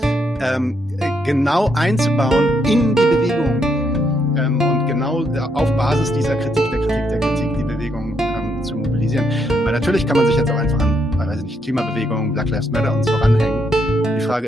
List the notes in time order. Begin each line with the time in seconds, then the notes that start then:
0.02 A#2 D3 A#3 C4 D4
0.35 G2
1.01 F4
1.66 A#2
1.99 D4
2.31 G3 A#4
2.48 A#2
2.64 F2 D4
2.80 A#2
2.97 A#4
3.13 A#2
3.29 A#3
3.46 A#2
3.62 D2 D4 F4
3.95 F2
4.60 F4
5.25 A#1
5.58 A1 E3 A3 C#4
5.92 A4
6.07 A2
6.23 A1 C#4
6.57 A4
6.72 A1
6.89 A3
7.22 A#1 D3 A#3 C4 D4
7.54 G1
8.19 F4
8.84 A#1
9.03 D4
9.18 D4
9.50 G2 A#4
9.66 A#2
9.82 F2 D4
9.98 A#2
10.15 A#4
10.30 A#1
10.47 A#3
10.63 A#1
10.80 D2 D3 C4 D4 F4
11.12 F2
11.78 F4
12.42 A#1
12.74 A1 E3 A3 C#4
13.07 A4
13.23 A2
13.40 A1 C#4
13.72 A4
13.88 A2
14.04 A3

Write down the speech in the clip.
ähm, genau einzubauen in die Bewegung ähm, und genau äh, auf Basis dieser Kritik, der Kritik, der Kritik die Bewegung ähm, zu mobilisieren. Weil natürlich kann man sich jetzt auch einfach an, äh, weiß ich nicht, Klimabewegung, Black Lives Matter und so ranhängen. Die Frage